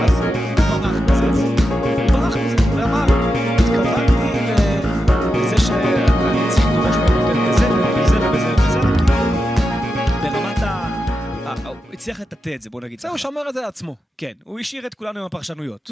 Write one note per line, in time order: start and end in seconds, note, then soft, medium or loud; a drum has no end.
0.00 1.04 F#3 medium
0.00 5.04 G#3 medium
0.00 1.04 A#3 loud
0.00 1.07 A#3 medium
0.00 5.04 C#4 medium
0.00 1.11 D#4 medium
0.00 1.04 F#4 loud
0.00 1.10 F#4 medium
0.00 1.08 G#4 medium
0.00 0.65 A#4 loud
0.00 1.09 C#5 loud
0.00 1.04 D#5 loud
0.08 0.27 A#1 loud
0.08 muted clean electric guitar stroke soft
0.08 kick loud
0.08 closed hi-hat medium
0.20 0.28 F#3 medium
0.20 0.32 C#4 medium
0.20 0.28 D#4 medium
0.20 0.33 F#4 medium
0.20 0.28 A#4 medium
0.20 0.34 A#4 loud
0.20 closed hi-hat soft
0.33 0.53 A#2 loud
0.33 0.46 C#4 medium
0.33 0.46 F#4 medium
0.33 0.45 A#4 medium
0.33 open hi-hat medium
0.46 muted clean electric guitar stroke medium
0.46 closed hi-hat soft
0.58 0.77 G#1 medium
0.58 0.74 F#3 medium
0.58 0.74 D#4 loud
0.58 0.74 A#4 loud
0.58 muted clean electric guitar stroke soft
0.58 kick loud
0.58 snare medium
0.58 clap medium
0.58 tambourine medium
0.71 0.82 C#4 medium
0.71 0.83 F#4 medium
0.71 0.84 A#4 medium
0.71 closed hi-hat medium
0.82 1.03 A1 medium
0.82 0.96 C#4 medium
0.82 0.97 F#4 medium
0.82 0.96 A#4 medium
0.82 open hi-hat medium
0.95 muted clean electric guitar stroke soft
0.95 closed hi-hat soft
1.07 1.36 A#1 loud
1.07 1.58 A#3 medium
1.07 5.05 A#3 medium
1.07 1.59 C#4 medium
1.07 1.59 F4 medium
1.07 1.59 G#4 medium
1.07 1.59 C#5 loud
1.07 muted clean electric guitar stroke soft
1.07 kick loud
1.07 closed hi-hat medium
1.21 1.32 C#4 medium
1.21 1.33 G#4 medium
1.21 1.34 A#4 medium
1.21 closed hi-hat soft
1.33 1.60 A#2 loud
1.33 1.46 C#4 medium
1.33 1.46 G#4 medium
1.33 1.45 A#4 medium
1.33 open hi-hat medium
1.46 muted clean electric guitar stroke medium
1.46 closed hi-hat soft
1.58 1.77 A#1 loud
1.58 muted clean electric guitar stroke medium
1.58 kick loud
1.58 snare loud
1.58 clap loud
1.58 tambourine loud
1.70 1.80 A#3 medium
1.70 1.81 C#4 medium
1.70 1.81 F4 medium
1.70 1.81 G#4 medium
1.70 1.81 C#5 medium
1.70 muted clean electric guitar stroke medium
1.70 closed hi-hat soft
1.82 1.94 A#2 loud
1.82 2.63 A#3 loud
1.82 2.64 C#4 medium
1.82 2.00 C#4 medium
1.82 2.64 F4 medium
1.82 2.64 G#4 medium
1.82 1.97 G#4 medium
1.82 1.96 A#4 medium
1.82 2.64 C#5 loud
1.82 open hi-hat medium
1.96 2.06 A#2 loud
1.96 muted clean electric guitar stroke medium
1.96 closed hi-hat medium
2.08 2.27 A#1 loud
2.08 5.05 C#4 medium
2.08 5.05 A#4 medium
2.08 5.05 F5 medium
2.08 muted clean electric guitar stroke soft
2.08 kick loud
2.08 closed hi-hat medium
2.21 2.33 C#4 medium
2.21 2.33 G#4 loud
2.21 2.35 A#4 loud
2.21 closed hi-hat soft
2.34 2.53 A#2 loud
2.34 2.47 C#4 medium
2.34 2.46 G#4 medium
2.34 2.45 A#4 medium
2.34 open hi-hat medium
2.47 muted clean electric guitar stroke medium
2.47 closed hi-hat soft
2.58 2.77 G#1 medium
2.58 muted clean electric guitar stroke soft
2.58 kick loud
2.58 snare loud
2.58 clap medium
2.58 tambourine medium
2.71 2.83 C#4 medium
2.71 2.83 G#4 medium
2.71 2.84 A#4 loud
2.71 closed hi-hat soft
2.82 3.03 A1 loud
2.82 muted clean electric guitar stroke soft
2.82 open hi-hat medium
2.96 closed hi-hat soft
3.07 3.28 A#1 loud
3.07 3.58 A#3 medium
3.07 3.59 C#4 medium
3.07 3.32 C#4 loud
3.07 3.59 F4 medium
3.07 3.59 G#4 medium
3.07 3.32 G#4 medium
3.07 3.33 A#4 loud
3.07 3.59 C#5 medium
3.07 kick loud
3.07 closed hi-hat medium
3.22 closed hi-hat soft
3.34 3.60 A#2 loud
3.34 muted clean electric guitar stroke soft
3.34 open hi-hat medium
3.45 3.57 C#4 medium
3.45 3.58 G#4 medium
3.45 3.59 A#4 medium
3.45 closed hi-hat soft
3.58 3.78 A#1 loud
3.58 muted clean electric guitar stroke soft
3.58 kick loud
3.58 snare loud
3.58 clap medium
3.58 tambourine medium
3.70 3.81 A#3 medium
3.70 3.81 C#4 medium
3.70 3.81 F4 medium
3.70 3.81 G#4 medium
3.70 3.83 G#4 medium
3.70 3.83 A#4 loud
3.70 3.82 A#4 loud
3.70 closed hi-hat soft
3.83 3.93 A#2 loud
3.83 4.64 A#3 medium
3.83 3.90 C4 medium
3.83 3.96 C#4 medium
3.83 4.65 F4 medium
3.83 3.96 G#4 medium
3.83 4.65 G#4 medium
3.83 3.95 A#4 medium
3.83 4.65 D#5 loud
3.83 open hi-hat medium
3.90 4.67 C#4 medium
3.95 4.06 A#2 loud
3.95 muted clean electric guitar stroke medium
3.95 closed hi-hat medium
4.08 4.27 A#1 loud
4.08 kick loud
4.08 closed hi-hat medium
4.21 4.33 C#4 medium
4.21 4.34 G#4 medium
4.21 4.35 A#4 loud
4.21 closed hi-hat soft
4.34 4.52 A#2 loud
4.34 4.47 C#4 medium
4.34 4.46 G#4 medium
4.34 4.45 A#4 medium
4.34 open hi-hat medium
4.46 muted clean electric guitar stroke soft
4.46 closed hi-hat soft
4.58 4.77 G#1 loud
4.58 muted clean electric guitar stroke soft
4.58 kick loud
4.58 snare loud
4.58 clap medium
4.58 tambourine medium
4.71 4.81 C#4 medium
4.71 4.82 G#4 medium
4.71 4.83 A#4 medium
4.71 closed hi-hat medium
4.82 5.02 A1 medium
4.82 4.96 C#4 medium
4.82 4.95 G#4 medium
4.82 4.94 A#4 medium
4.82 open hi-hat medium
4.95 muted clean electric guitar stroke soft
4.95 closed hi-hat soft
5.07 5.27 A#1 loud
5.07 9.03 F#3 medium
5.07 9.03 G#3 medium
5.07 5.58 A#3 medium
5.07 9.03 A#3 loud
5.07 9.03 C#4 loud
5.07 5.58 D#4 medium
5.07 9.03 F#4 medium
5.07 5.59 F#4 medium
5.07 5.59 G#4 medium
5.07 5.59 C#5 loud
5.07 9.03 D#5 loud
5.07 kick loud
5.07 closed hi-hat medium
5.20 5.32 C#4 medium
5.20 5.33 F#4 medium
5.20 5.33 A#4 medium
5.20 closed hi-hat soft
5.33 5.52 A#2 loud
5.33 5.46 C#4 medium
5.33 5.46 F#4 medium
5.33 5.44 A#4 medium
5.33 open hi-hat medium
5.45 muted clean electric guitar stroke medium
5.45 closed hi-hat medium
5.58 5.77 A#1 loud
5.58 muted clean electric guitar stroke medium
5.58 kick loud
5.58 snare loud
5.58 clap medium
5.58 tambourine medium
5.70 5.80 A#3 medium
5.70 5.81 D#4 medium
5.70 5.81 F#4 medium
5.70 5.81 G#4 medium
5.70 5.81 C#5 loud
5.70 closed hi-hat soft
5.82 5.93 A#2 loud
5.82 6.63 A#3 medium
5.82 6.00 C#4 medium
5.82 6.64 D#4 medium
5.82 6.64 F#4 medium
5.82 5.96 F#4 medium
5.82 6.64 G#4 medium
5.82 5.94 A#4 loud
5.82 6.64 C#5 loud
5.82 open hi-hat medium
5.95 6.09 A#2 loud
5.95 muted clean electric guitar stroke medium
5.95 closed hi-hat medium
6.07 6.27 A#1 loud
6.07 muted clean electric guitar stroke medium
6.07 kick loud
6.07 closed hi-hat medium
6.20 6.31 C#4 medium
6.20 6.31 F#4 medium
6.20 6.32 A#4 medium
6.20 closed hi-hat medium
6.32 6.52 A#2 loud
6.32 6.45 C#4 medium
6.32 6.46 F#4 medium
6.32 6.44 A#4 medium
6.32 open hi-hat medium
6.45 muted clean electric guitar stroke medium
6.45 closed hi-hat soft
6.57 6.77 G#1 medium
6.57 kick loud
6.57 snare loud
6.57 clap medium
6.57 tambourine medium
6.70 6.81 C#4 medium
6.70 6.82 F#4 medium
6.70 6.83 A#4 loud
6.70 closed hi-hat soft
6.81 7.02 A1 loud
6.81 muted clean electric guitar stroke soft
6.81 open hi-hat medium
6.94 muted clean electric guitar stroke medium
6.94 closed hi-hat medium
7.07 7.27 A#1 loud
7.07 7.58 A#3 medium
7.07 7.31 C#4 medium
7.07 7.58 D#4 medium
7.07 7.58 F#4 medium
7.07 7.31 F#4 medium
7.07 7.59 G#4 medium
7.07 7.31 A#4 loud
7.07 7.14 C5 medium
7.07 kick loud
7.07 closed hi-hat medium
7.14 7.62 C#5 medium
7.21 closed hi-hat medium
7.33 7.60 A#2 loud
7.33 muted clean electric guitar stroke soft
7.33 open hi-hat medium
7.45 7.56 C#4 medium
7.45 7.57 F#4 medium
7.45 7.58 A#4 medium
7.45 closed hi-hat soft
7.57 7.77 A#1 loud
7.57 kick loud
7.57 snare loud
7.57 clap medium
7.57 tambourine medium
7.69 7.80 A#3 medium
7.69 7.82 C#4 medium
7.69 7.80 D#4 medium
7.69 7.80 F#4 medium
7.69 7.83 F#4 medium
7.69 7.80 G#4 medium
7.69 7.83 A#4 medium
7.69 7.80 C#5 loud
7.69 closed hi-hat soft
7.82 7.93 A#2 loud
7.82 8.63 A#3 medium
7.82 7.96 C#4 medium
7.82 8.63 D#4 medium
7.82 8.63 F#4 medium
7.82 7.95 F#4 medium
7.82 8.63 G#4 medium
7.82 7.93 A#4 medium
7.82 8.64 C#5 medium
7.82 open hi-hat medium
7.94 8.05 A#2 loud
7.94 muted clean electric guitar stroke medium
7.94 closed hi-hat medium
8.08 8.27 A#1 medium
8.08 muted clean electric guitar stroke soft
8.08 kick loud
8.08 closed hi-hat medium
8.20 8.28 F#3 medium
8.20 8.31 C#4 medium
8.20 8.28 D#4 medium
8.20 8.32 F#4 medium
8.20 8.33 A#4 loud
8.20 8.28 A#4 medium
8.20 closed hi-hat soft
8.32 8.52 A#2 loud
8.32 8.46 C#4 medium
8.32 8.45 F#4 medium
8.32 8.44 A#4 medium
8.32 open hi-hat medium
8.45 muted clean electric guitar stroke soft
8.45 closed hi-hat soft
8.57 8.77 G#1 medium
8.57 8.74 F#3 loud
8.57 8.74 D#4 medium
8.57 8.74 A#4 loud
8.57 muted clean electric guitar stroke soft
8.57 kick loud
8.57 snare medium
8.57 tambourine medium
8.69 8.80 C#4 medium
8.69 8.81 F#4 medium
8.69 8.82 A#4 medium
8.81 9.02 A1 medium
8.81 8.95 C#4 medium
8.81 8.95 F#4 medium
8.81 8.93 A#4 medium
8.81 mid tom loud
8.94 muted clean electric guitar stroke medium
8.94 floor tom loud
9.07 9.35 A#1 loud
9.07 13.04 G#3 medium
9.07 9.27 A#3 medium
9.07 13.04 A#3 medium
9.07 9.28 A#3 loud
9.07 13.04 C#4 medium
9.07 9.28 C#4 medium
9.07 9.28 F4 medium
9.07 12.79 G#4 loud
9.07 9.28 G#4 medium
9.07 9.28 A#4 loud
9.07 9.28 C#5 medium
9.07 12.79 G#5 loud
9.07 muted clean electric guitar stroke soft
9.07 kick loud
9.07 crash loud
9.19 9.31 C#4 medium
9.19 9.32 G#4 medium
9.19 9.32 A#4 medium
9.19 closed hi-hat soft
9.32 9.59 A#2 loud
9.32 10.13 A#3 medium
9.32 9.45 C#4 medium
9.32 10.13 C#4 medium
9.32 10.13 F4 medium
9.32 9.45 G#4 medium
9.32 10.14 G#4 medium
9.32 9.44 A#4 medium
9.32 10.14 C#5 medium
9.32 open hi-hat medium
9.45 9.56 C#4 medium
9.45 9.55 C#5 medium
9.45 muted clean electric guitar stroke soft
9.45 closed hi-hat soft
9.57 9.76 A#1 loud
9.57 9.68 C#4 medium
9.57 9.68 C#5 loud
9.57 muted clean electric guitar stroke soft
9.57 kick loud
9.57 snare loud
9.57 clap medium
9.57 tambourine medium
9.69 9.78 A#3 medium
9.69 9.78 A#4 medium
9.69 muted clean electric guitar stroke soft
9.69 closed hi-hat soft
9.81 9.92 A#2 loud
9.81 9.99 C#4 loud
9.81 9.95 G#4 loud
9.81 9.94 A#4 medium
9.81 open hi-hat medium
9.94 10.04 A#2 medium
9.94 10.05 C#4 medium
9.94 10.05 C#5 loud
9.94 muted clean electric guitar stroke soft
9.94 closed hi-hat medium
10.07 10.26 A#1 medium
10.07 10.15 A#3 medium
10.07 10.15 A#4 medium
10.07 muted clean electric guitar stroke medium
10.07 kick loud
10.07 closed hi-hat medium
10.19 10.31 C#4 medium
10.19 10.32 G#4 medium
10.19 10.32 A#4 medium
10.19 closed hi-hat soft
10.32 10.52 A#2 loud
10.32 10.53 G#3 loud
10.32 10.45 C#4 medium
10.32 10.53 G#4 loud
10.32 10.45 G#4 medium
10.32 10.44 A#4 medium
10.32 open hi-hat medium
10.46 muted clean electric guitar stroke medium
10.46 closed hi-hat soft
10.57 10.76 G#1 medium
10.57 muted clean electric guitar stroke soft
10.57 kick loud
10.57 snare loud
10.57 clap medium
10.57 tambourine medium
10.70 10.81 C#4 medium
10.70 10.81 G#4 medium
10.70 10.82 A#4 loud
10.70 closed hi-hat medium
10.81 11.02 A1 loud
10.81 muted clean electric guitar stroke soft
10.81 open hi-hat medium
10.94 muted clean electric guitar stroke soft
10.94 closed hi-hat soft
11.07 11.35 A#1 loud
11.07 11.28 A#3 medium
11.07 11.28 A#3 loud
11.07 11.30 C#4 medium
11.07 11.28 C#4 medium
11.07 11.28 F4 medium
11.07 11.31 G#4 loud
11.07 11.28 G#4 medium
11.07 11.27 A#4 loud
11.07 11.31 A#4 loud
11.07 11.28 C#5 medium
11.07 kick loud
11.07 closed hi-hat medium
11.21 closed hi-hat soft
11.32 11.59 A#2 loud
11.32 12.13 A#3 medium
11.32 12.13 C#4 medium
11.32 12.14 F4 medium
11.32 12.14 G#4 medium
11.32 12.14 A#4 medium
11.32 muted clean electric guitar stroke soft
11.32 open hi-hat medium
11.44 11.55 C#4 medium
11.44 11.57 C#4 medium
11.44 11.58 G#4 medium
11.44 11.58 A#4 medium
11.44 11.55 C#5 medium
11.44 closed hi-hat soft
11.57 11.77 A#1 loud
11.57 11.68 C#4 medium
11.57 11.68 C#5 medium
11.57 muted clean electric guitar stroke medium
11.57 kick loud
11.57 snare loud
11.57 clap medium
11.57 tambourine loud
11.71 11.78 A#3 medium
11.71 11.81 C#4 medium
11.71 11.83 G#4 medium
11.71 11.78 A#4 medium
11.71 11.83 A#4 medium
11.71 closed hi-hat soft
11.82 11.93 A#2 medium
11.82 11.96 C#4 medium
11.82 11.96 G#4 medium
11.82 11.95 A#4 medium
11.82 open hi-hat medium
11.95 12.05 A#2 loud
11.95 12.05 C#4 medium
11.95 12.05 C#5 loud
11.95 muted clean electric guitar stroke soft
11.95 closed hi-hat soft
12.08 12.27 A#1 loud
12.08 12.15 A#3 medium
12.08 12.15 A#4 medium
12.08 muted clean electric guitar stroke soft
12.08 kick loud
12.08 closed hi-hat medium
12.20 12.32 C#4 medium
12.20 12.33 G#4 medium
12.20 12.34 A#4 medium
12.20 closed hi-hat soft
12.32 12.52 A#2 loud
12.32 12.53 G#3 loud
12.32 12.46 C#4 medium
12.32 12.53 G#4 loud
12.32 12.46 G#4 medium
12.32 12.45 A#4 medium
12.32 open hi-hat medium
12.46 muted clean electric guitar stroke soft
12.46 closed hi-hat soft
12.58 12.77 G#1 medium
12.58 kick loud
12.58 snare loud
12.58 clap medium
12.58 tambourine medium
12.71 12.81 C#4 medium
12.71 12.82 G#4 medium
12.71 12.83 A#4 medium
12.71 closed hi-hat soft
12.82 13.02 A1 medium
12.82 12.96 C#4 medium
12.82 12.96 G#4 medium
12.82 12.95 A#4 medium
12.82 open hi-hat medium
12.95 muted clean electric guitar stroke soft
12.95 closed hi-hat soft